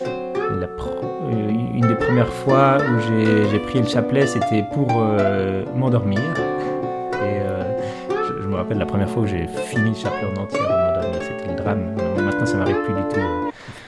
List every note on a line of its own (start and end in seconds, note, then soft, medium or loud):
0.00 0.52 C4 medium
0.00 0.35 F#4 medium
0.05 0.50 D3 medium
0.05 1.31 F#3 medium
0.05 0.33 C5 medium
0.35 0.52 F#4 medium
0.35 0.98 A4 medium
0.54 0.98 D2 medium
0.85 1.80 C4 soft
1.02 1.46 D3 medium
1.02 2.28 F#4 medium
1.32 1.98 F#3 medium
1.49 1.94 A2 medium
1.81 2.45 C4 medium
1.81 1.99 A4 medium
1.98 2.43 D3 medium
1.98 2.47 F#3 medium
1.98 2.50 C5 medium
2.29 2.45 F#4 medium
2.47 2.92 G2 medium
2.47 2.96 D3 medium
2.47 3.28 B3 medium
2.47 2.78 D4 medium
2.47 2.97 F4 medium
2.47 2.79 D5 medium
2.79 3.75 D4 medium
2.79 3.24 B4 medium
2.97 3.41 D3 medium
2.97 4.21 F4 medium
3.25 3.92 B3 medium
3.25 3.42 B4 medium
3.44 3.89 D3 medium
3.44 4.20 D5 medium
3.76 4.70 D4 medium
3.92 4.37 D3 medium
3.92 4.39 B3 medium
4.21 4.38 F4 medium
4.21 4.41 D5 medium
4.41 4.85 G2 medium
4.41 4.86 F5 loud
4.71 5.66 D4 medium
4.89 5.33 D3 medium
4.89 6.16 F4 medium
4.89 5.17 G5 loud
5.18 5.85 B3 medium
5.18 6.11 F5 medium
5.37 5.81 D3 medium
5.66 6.38 D4 medium
5.87 6.31 D3 medium
5.87 6.32 B3 medium
6.16 6.32 F4 medium
6.16 6.34 D5 medium
6.35 6.79 D2 medium
6.35 6.82 D3 medium
6.35 7.12 F#3 medium
6.35 6.65 C4 medium
6.35 6.82 F#4 medium
6.35 7.12 D5 medium
6.65 7.59 C4 medium
6.82 7.27 D3 medium
6.82 8.08 F#4 medium
7.12 7.77 F#3 medium
7.12 8.12 C5 medium
7.31 7.75 A2 medium
7.60 8.25 C4 medium
7.78 8.23 D3 medium
7.78 9.05 F#3 medium
8.09 8.25 F#4 medium
8.09 8.72 A4 medium
8.27 8.72 D2 medium
8.56 9.53 A3 medium
8.74 9.19 D3 medium
8.74 10.02 F#4 medium
9.06 9.72 F#3 medium
9.24 9.69 A2 medium
9.54 10.51 A3 medium
9.54 9.62 C5 medium
9.72 10.17 D3 medium
9.72 10.21 F#3 medium
9.72 9.83 D5 medium
10.04 10.19 F#4 medium
10.04 10.53 C#5 medium
10.22 10.66 A2 medium
10.52 11.47 C#4 medium
10.52 11.02 E5 loud
10.69 11.14 E3 medium
10.69 11.96 G4 medium
11.00 11.65 A3 medium
11.00 11.12 C5 medium
11.13 11.62 E2 medium
11.13 11.18 C5 medium
11.20 11.98 C#5 medium
11.48 12.12 C#4 medium
11.65 12.10 E3 medium
11.65 12.12 A3 medium
11.97 12.13 G4 medium
11.97 12.16 C5 medium
12.15 12.59 G2 medium
12.15 12.63 D3 medium
12.15 12.95 D4 medium
12.15 12.45 F4 medium
12.15 12.66 B4 loud
12.47 12.64 F4 medium
12.65 13.09 D3 medium
12.65 13.41 F4 medium
12.65 13.14 A4 medium
12.95 13.51 D4 medium
13.12 13.51 D3 medium
13.12 13.51 B4 medium
13.42 13.51 F4 medium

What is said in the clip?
la une des premières fois où j'ai, prié le chapelet, c'était pour euh, m'endormir. Et je, me rappelle la première fois où j'ai fini le chapelet en entier avant de m'endormir. C'était le drame. maintenant, ça m'arrive plus du tout. Euh,